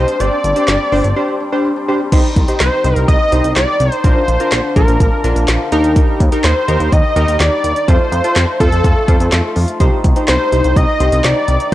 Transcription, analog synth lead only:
Already playing: C5
0.20 D5
2.60 C5
3.08 D#5
3.56 D5
3.92 C5
4.04 C5
4.76 A#4
6.44 C5
6.92 D#5
7.41 D5
7.88 C5
8.60 A4
10.29 C5
10.76 D#5
11.24 D5

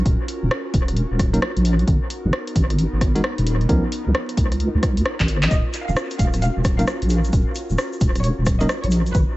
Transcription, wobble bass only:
0.06 D#1
0.43 D#1
0.74 D#1
1.11 D#1
1.56 A#1
1.87 G#1
2.25 G#1
2.56 G#1
2.93 G#1
3.38 D#1
3.69 C#2
4.06 C#2
4.37 C#2
4.75 C#2
5.20 G#1
5.51 D#1
5.88 D#1
6.19 D#1
6.57 D#1
7.02 A#1
7.33 D#1
7.70 D#1
8.01 D#1
8.38 D#1
8.84 A#1
9.15 G#1

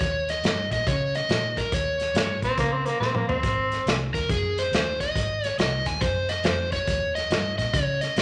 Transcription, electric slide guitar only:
Already playing: C#5
0.30 D#5
0.73 D#5
0.88 C#5
1.16 D#5
1.58 A#4
1.74 C#5
4.14 A#4
4.31 G#4
4.59 C5
5.01 D#5
5.46 C#5
5.60 D#5
5.86 G#5
6.01 C5
6.29 D#5
6.45 C5
6.73 C#5
7.15 D#5
7.58 D#5
7.73 C#5
8.01 D#5

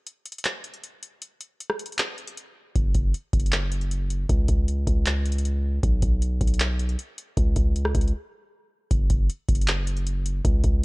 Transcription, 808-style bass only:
2.76 F#1
2.95 F#1
3.33 F#1
4.29 C#2
4.49 C#2
4.87 C#2
5.83 B1
6.02 B1
6.41 B1
7.37 C#2
7.56 C#2
7.95 C#2
8.91 F#1
9.10 F#1
9.49 F#1
10.45 C#2
10.64 C#2

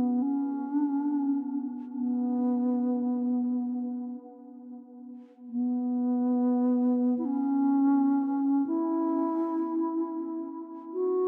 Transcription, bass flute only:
Already playing: B3
0.22 C#4
0.74 D4
0.87 C#4
1.03 D4
1.16 C#4
1.94 B3
5.50 B3
7.18 E4
7.25 C#4
8.67 E4
10.94 F#4

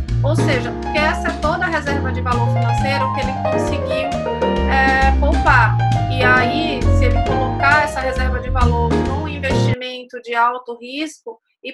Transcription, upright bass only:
0.08 A#1
0.52 C2
0.97 C#2
1.43 D#2
1.87 F2
2.32 A#2
2.77 G#2
3.23 G2
3.67 F2
3.97 muted upright bass stroke
4.12 D#2
4.57 C#2
5.01 C2
5.46 A#1
5.91 G#1
6.36 G1
6.81 F1
7.25 G#1
7.70 C2
8.16 C#2
8.31 G#1
8.46 F1
8.60 D#2
9.06 F2
9.51 A#2

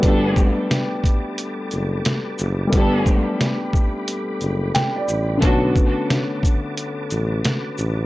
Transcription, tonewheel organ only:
Already playing: B4 A5 D6
0.02 G4
2.74 B5
5.44 F#4 B4 A5 D6

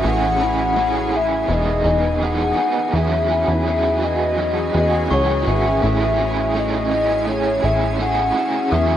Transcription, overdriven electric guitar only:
0.03 A3 C#4 E4 G#4
0.40 E4 G#4
0.44 C#4
0.76 A3 C#4 E4 G#4
1.12 E4 G#4
1.17 C#4
1.48 G#3 B3 D#4
1.52 G#4
1.84 D#4 G#4
1.89 B3
2.21 E3 G#3 B3 D#4 G#4
2.57 D#4 G#4
2.62 B3
2.93 E3 F#3 C#4 F#4 G#4
3.29 F#4 G#4
3.34 C#4
3.66 E3 F#3 C#4 F#4 G#4
4.02 F#4 G#4
4.07 C#4
4.37 F#3 C#4 F#4
4.42 G#4
4.74 F#4 G#4
4.79 C#4
5.10 E3 F#3 C#4 F#4 G#4
5.46 F#4 G#4
5.51 C#4
5.82 A3 C#4 E4 G#4
6.18 E4 G#4
6.23 C#4
6.54 A3 C#4 E4 G#4
6.90 E4 G#4
6.96 C#4
7.26 A3 C#4 E4
7.31 G#4
7.63 E4 G#4
7.67 C#4
7.99 A3 C#4 E4 G#4
8.35 E4 G#4
8.40 C#4
8.71 E3 F#3 C#4 F#4 G#4

